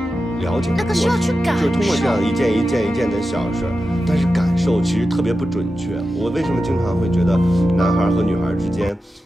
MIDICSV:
0, 0, Header, 1, 3, 480
1, 0, Start_track
1, 0, Key_signature, -2, "major"
1, 0, Tempo, 1104972
1, 49, Time_signature, 12, 3, 24, 8
1, 1008, Tempo, 1034483
1, 2928, Tempo, 931677
1, 3888, Tempo, 1029160
1, 4153, End_track
2, 0, Start_track
2, 0, Title_t, "Harp"
2, 0, Program_c, 0, 46
2, 0, Note_on_c, 0, 32, 33
2, 0, Note_on_c, 0, 39, 30
2, 0, Note_on_c, 0, 54, 31
2, 0, Note_on_c, 0, 58, 31
2, 0, Note_on_c, 0, 60, 32
2, 0, Note_on_c, 0, 63, 30
2, 49, Note_on_c, 0, 34, 38
2, 68, Note_off_c, 0, 39, 0
2, 69, Note_off_c, 0, 32, 0
2, 69, Note_off_c, 0, 54, 0
2, 70, Note_off_c, 0, 63, 0
2, 170, Note_on_c, 0, 41, 31
2, 289, Note_on_c, 0, 53, 33
2, 403, Note_off_c, 0, 58, 0
2, 408, Note_on_c, 0, 58, 30
2, 523, Note_off_c, 0, 60, 0
2, 528, Note_on_c, 0, 60, 33
2, 647, Note_on_c, 0, 62, 31
2, 762, Note_off_c, 0, 60, 0
2, 767, Note_on_c, 0, 60, 29
2, 881, Note_off_c, 0, 62, 0
2, 886, Note_on_c, 0, 62, 32
2, 1000, Note_off_c, 0, 60, 0
2, 1005, Note_on_c, 0, 60, 32
2, 1126, Note_off_c, 0, 62, 0
2, 1132, Note_on_c, 0, 62, 33
2, 1248, Note_off_c, 0, 60, 0
2, 1254, Note_on_c, 0, 60, 31
2, 1367, Note_off_c, 0, 58, 0
2, 1372, Note_on_c, 0, 58, 31
2, 1485, Note_off_c, 0, 34, 0
2, 1490, Note_on_c, 0, 34, 33
2, 1603, Note_off_c, 0, 41, 0
2, 1608, Note_on_c, 0, 41, 27
2, 1720, Note_off_c, 0, 53, 0
2, 1726, Note_on_c, 0, 53, 32
2, 1836, Note_off_c, 0, 58, 0
2, 1842, Note_on_c, 0, 58, 32
2, 1958, Note_off_c, 0, 60, 0
2, 1963, Note_on_c, 0, 60, 31
2, 2077, Note_off_c, 0, 62, 0
2, 2082, Note_on_c, 0, 62, 30
2, 2194, Note_off_c, 0, 60, 0
2, 2200, Note_on_c, 0, 60, 33
2, 2312, Note_off_c, 0, 62, 0
2, 2317, Note_on_c, 0, 62, 27
2, 2435, Note_off_c, 0, 60, 0
2, 2440, Note_on_c, 0, 60, 35
2, 2557, Note_off_c, 0, 62, 0
2, 2562, Note_on_c, 0, 62, 30
2, 2685, Note_off_c, 0, 60, 0
2, 2690, Note_on_c, 0, 60, 30
2, 2803, Note_off_c, 0, 58, 0
2, 2809, Note_on_c, 0, 58, 29
2, 2914, Note_on_c, 0, 82, 67
2, 2916, Note_off_c, 0, 34, 0
2, 2919, Note_on_c, 0, 70, 48
2, 2921, Note_on_c, 0, 34, 46
2, 2946, Note_off_c, 0, 41, 0
2, 3039, Note_on_c, 0, 41, 34
2, 3151, Note_off_c, 0, 53, 0
2, 3158, Note_on_c, 0, 53, 35
2, 3277, Note_on_c, 0, 57, 33
2, 3381, Note_on_c, 0, 84, 63
2, 3386, Note_off_c, 0, 60, 0
2, 3388, Note_on_c, 0, 72, 47
2, 3393, Note_on_c, 0, 60, 41
2, 3499, Note_off_c, 0, 62, 0
2, 3505, Note_on_c, 0, 62, 37
2, 3618, Note_on_c, 0, 86, 60
2, 3625, Note_on_c, 0, 74, 50
2, 3627, Note_on_c, 0, 65, 37
2, 3742, Note_off_c, 0, 62, 0
2, 3748, Note_on_c, 0, 62, 37
2, 3877, Note_off_c, 0, 60, 0
2, 3883, Note_on_c, 0, 60, 41
2, 3998, Note_off_c, 0, 57, 0
2, 4004, Note_on_c, 0, 57, 39
2, 4109, Note_off_c, 0, 84, 0
2, 4114, Note_off_c, 0, 72, 0
2, 4114, Note_on_c, 0, 84, 67
2, 4117, Note_off_c, 0, 41, 0
2, 4120, Note_on_c, 0, 72, 53
2, 4123, Note_on_c, 0, 41, 39
2, 4153, Note_off_c, 0, 34, 0
2, 4153, Note_off_c, 0, 41, 0
2, 4153, Note_off_c, 0, 53, 0
2, 4153, Note_off_c, 0, 57, 0
2, 4153, Note_off_c, 0, 58, 0
2, 4153, Note_off_c, 0, 60, 0
2, 4153, Note_off_c, 0, 62, 0
2, 4153, Note_off_c, 0, 65, 0
2, 4153, Note_off_c, 0, 70, 0
2, 4153, Note_off_c, 0, 72, 0
2, 4153, Note_off_c, 0, 74, 0
2, 4153, Note_off_c, 0, 82, 0
2, 4153, Note_off_c, 0, 84, 0
2, 4153, Note_off_c, 0, 86, 0
2, 4153, End_track
3, 0, Start_track
3, 0, Title_t, "Cello"
3, 0, Program_c, 1, 42
3, 0, Note_on_c, 1, 60, 52
3, 50, Note_on_c, 1, 58, 55
3, 57, Note_off_c, 1, 60, 0
3, 2207, Note_off_c, 1, 58, 0
3, 4153, End_track
0, 0, End_of_file